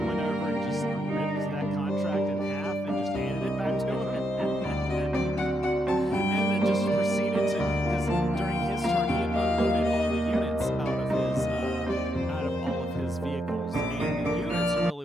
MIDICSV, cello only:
0, 0, Header, 1, 2, 480
1, 0, Start_track
1, 0, Key_signature, -2, "minor"
1, 0, Tempo, 534759
1, 13, Time_signature, 6, 3, 24, 8
1, 1452, Tempo, 508475
1, 3372, Tempo, 495868
1, 7190, Key_signature, -2, "major"
1, 10092, Tempo, 524476
1, 12972, Tempo, 508906
1, 14073, End_track
2, 0, Start_track
2, 0, Title_t, "Cello"
2, 0, Program_c, 0, 42
2, 18, Note_on_c, 0, 58, 43
2, 689, Note_off_c, 0, 58, 0
2, 734, Note_on_c, 0, 58, 41
2, 806, Note_off_c, 0, 58, 0
2, 971, Note_on_c, 0, 63, 49
2, 1213, Note_on_c, 0, 62, 40
2, 1226, Note_off_c, 0, 63, 0
2, 1450, Note_off_c, 0, 62, 0
2, 1939, Note_on_c, 0, 55, 56
2, 2120, Note_off_c, 0, 55, 0
2, 2654, Note_on_c, 0, 55, 55
2, 2832, Note_off_c, 0, 55, 0
2, 3376, Note_on_c, 0, 55, 61
2, 3555, Note_off_c, 0, 55, 0
2, 4113, Note_on_c, 0, 55, 62
2, 4284, Note_off_c, 0, 55, 0
2, 4831, Note_on_c, 0, 54, 64
2, 5003, Note_off_c, 0, 54, 0
2, 5538, Note_on_c, 0, 54, 67
2, 5710, Note_off_c, 0, 54, 0
2, 6242, Note_on_c, 0, 55, 72
2, 6416, Note_off_c, 0, 55, 0
2, 6948, Note_on_c, 0, 55, 72
2, 7128, Note_off_c, 0, 55, 0
2, 7676, Note_on_c, 0, 53, 77
2, 7854, Note_off_c, 0, 53, 0
2, 8388, Note_on_c, 0, 53, 68
2, 8572, Note_off_c, 0, 53, 0
2, 9113, Note_on_c, 0, 55, 71
2, 9299, Note_off_c, 0, 55, 0
2, 9845, Note_on_c, 0, 55, 68
2, 10028, Note_off_c, 0, 55, 0
2, 10558, Note_on_c, 0, 55, 63
2, 10734, Note_off_c, 0, 55, 0
2, 11275, Note_on_c, 0, 55, 58
2, 11455, Note_off_c, 0, 55, 0
2, 11998, Note_on_c, 0, 58, 61
2, 12179, Note_off_c, 0, 58, 0
2, 12739, Note_on_c, 0, 57, 56
2, 12915, Note_off_c, 0, 57, 0
2, 12975, Note_on_c, 0, 50, 75
2, 13051, Note_off_c, 0, 50, 0
2, 13221, Note_on_c, 0, 51, 73
2, 13296, Note_off_c, 0, 51, 0
2, 13451, Note_on_c, 0, 50, 73
2, 13527, Note_off_c, 0, 50, 0
2, 13689, Note_on_c, 0, 53, 81
2, 13765, Note_off_c, 0, 53, 0
2, 13927, Note_on_c, 0, 53, 74
2, 14073, Note_off_c, 0, 53, 0
2, 14073, End_track
0, 0, End_of_file